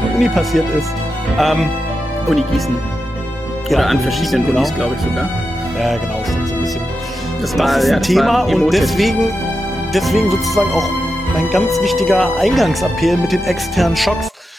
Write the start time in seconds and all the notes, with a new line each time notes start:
Already playing: A1 E3 C4 E4, impact
0.00 A1 A2 F#3 C4 F#5, taiko
0.32 A1 A2 C4, taiko low-mid
0.63 A1 A2 E3 C4 E5
0.94 A1 A2 E3 C4 E5
1.11 F#3 F#5
1.25 A1 A2 E3 C4 E5, taiko
1.58 A1 A2 C4
1.89 A1 A2 D3 C4 D5
2.21 A1 A2 C4
2.51 A1 A2 C3 C4 C5, taiko
2.83 A1 A2 C4, taiko low-mid
3.14 A1 A2 C3 C4 C5
3.45 A1 A2 C4
3.76 E1 E2 E3 G3 B3 E4 G5, taiko
4.07 E1 E2 B3
4.38 E1 E2 E3 B3 E5
4.69 E1 E2 F#3 B3 F#5
4.84 G3 G5
5.00 E1 E2 F#3 B3 F#5, taiko
5.33 E1 E2 B3, taiko low-mid
5.63 E1 E2 E3 B3 E5
5.94 E1 E2 E3 B3 E5
6.10 F#3 F#5
6.25 E1 E2 E3 B3 E5, taiko
6.56 E1 E2 B3
6.86 E1 E2 C3 G3 C5
6.90 C5
7.19 E1 E2 G3
7.51 E1 E2 B2 B3 B4, taiko
7.83 E1 E2 B3, taiko high
8.13 E1 E2 B2 B3 B4, taiko high
8.17 B4
8.45 E1 E2 B3, taiko low
8.75 E1 E2 C3 E3 G3 C4 E4 G5, taiko
9.09 E1 E2 C4
9.39 E1 E2 C4
9.71 E1 E2 C4
10.02 E1 E2 C4 C6, taiko
10.33 E1 E2 C4, taiko low-mid
10.65 E1 E2 C4
10.96 E1 E2 C4
11.26 E1 E2 C4 B4 B5, taiko
11.58 E1 E2 C4
11.90 E1 E2 C4
12.21 E1 E2 C4
12.51 E1 E2 A3 C4 A5, taiko
12.83 E1 E2 C4, taiko low-mid
13.12 E1 E2 G3 C4 G5
13.45 E1 E2 C4
13.75 D1 D2 F#3 A3 F#4 A5, taiko
14.08 D2 A3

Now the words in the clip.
der Uni passiert ist. Ähm, Uni Gießen. Oder ja, an verschiedenen Gießen, Unis, genau. glaube ich sogar. Ja, genau, ist dann so ein bisschen. Das, war, das ist ein ja, Thema ein und deswegen, deswegen sozusagen auch mein ganz wichtiger Eingangsappell mit den externen Schocks.